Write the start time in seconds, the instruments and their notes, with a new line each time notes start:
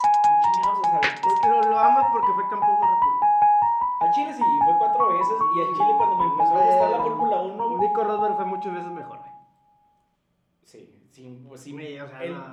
0.04 celesta G#5, closed hi-hat
0.14 closed hi-hat
0.24 celesta G#5, closed hi-hat
0.44 celesta A#5, closed hi-hat
0.54 closed hi-hat
0.63 celesta B5, closed hi-hat
0.83 celesta G#5, closed hi-hat
1.03 clap, closed hi-hat
1.10 closed hi-hat
1.17 closed hi-hat
1.23 celesta A#5, closed hi-hat
1.30 closed hi-hat
1.36 closed hi-hat
1.43 celesta G#5, closed hi-hat
1.63 closed hi-hat
1.83 celesta G#5
2.02 celesta A#5
2.23 celesta B5
2.62 celesta G#5
2.82 celesta A#5
3.02 celesta B5
3.22 celesta G#5
3.42 celesta G#5
3.62 celesta A#5
3.81 celesta B5
4.01 celesta G#5
4.41 celesta A#5
4.61 celesta G#5
5.00 celesta C#6
5.21 celesta B5
5.41 celesta C#6
5.80 celesta G#5
6.00 celesta A#5
6.20 celesta B5
6.40 celesta G#5
6.60 celesta G#5
6.80 celesta A#5
6.99 celesta B5
7.19 celesta G#5
7.59 celesta A#5
7.79 celesta G#5
8.19 celesta G#5